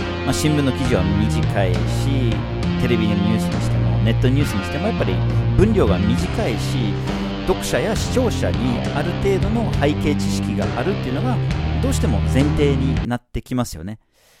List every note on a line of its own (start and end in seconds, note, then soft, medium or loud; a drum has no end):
0.00 0.81 F2 loud
0.00 0.84 F3 loud
0.00 6.15 A#3 medium
0.00 2.60 F4 medium
0.00 6.15 C5 medium
0.85 1.39 D#2 loud
0.85 1.41 D#3 medium
0.85 kick loud
0.85 ride bell medium
1.43 2.28 A#1 medium
1.43 2.30 A#2 medium
1.43 kick loud
1.74 snare loud
1.74 ride bell medium
2.05 snare soft
2.32 2.60 A#1 loud
2.32 2.62 A#2 loud
2.32 kick loud
2.63 3.48 F2 medium
2.63 3.51 F3 loud
2.63 6.15 D#4 medium
2.63 kick loud
2.63 ride bell medium
3.38 snare soft
3.51 4.37 A#1 medium
3.51 4.39 A#2 loud
3.51 snare loud
3.51 ride bell medium
4.40 4.94 F2 medium
4.40 4.97 F3 medium
4.40 snare medium
4.98 5.83 A#1 loud
4.98 5.85 A#2 loud
4.98 high tom medium
5.30 mid tom loud
5.59 mid tom medium
5.87 6.16 F2 medium
5.87 6.17 F3 loud
5.87 floor tom loud
6.03 floor tom loud
6.18 7.03 C1 loud
6.18 7.07 C2 loud
6.18 13.05 C3 medium
6.18 9.70 D4 medium
6.18 13.05 G4 medium
6.18 kick loud
6.18 crash loud
6.78 snare soft
6.94 snare soft
7.07 7.92 G1 loud
7.07 7.95 G2 loud
7.07 snare loud
7.07 ride bell medium
7.95 8.50 F1 medium
7.95 8.51 F2 loud
7.95 kick loud
7.95 ride bell medium
8.53 9.38 C1 loud
8.53 9.40 C2 loud
8.53 kick loud
8.84 snare loud
8.84 ride bell medium
9.41 9.71 C#1 loud
9.41 9.72 C#2 loud
9.41 kick loud
9.72 10.58 G1 medium
9.72 10.60 G2 loud
9.72 13.05 D#4 medium
9.72 kick loud
9.72 ride bell medium
10.61 11.46 C1 loud
10.61 11.49 C2 loud
10.61 snare loud
10.61 ride bell medium
11.50 12.92 D#1 medium
11.50 12.94 D#2 loud
11.50 kick loud
11.50 ride bell medium
12.39 snare loud
12.39 ride bell medium
12.96 13.05 F#1 loud
12.96 13.05 F#2 loud
12.96 kick loud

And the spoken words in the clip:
まあ、新聞の記事は短いし、テレビのニュースにしても、ネットニュースにしても、やっぱり分量が短いし、読者や視聴者にある程度の背景知識があるっていうのが、どうしても前提になってきますよね。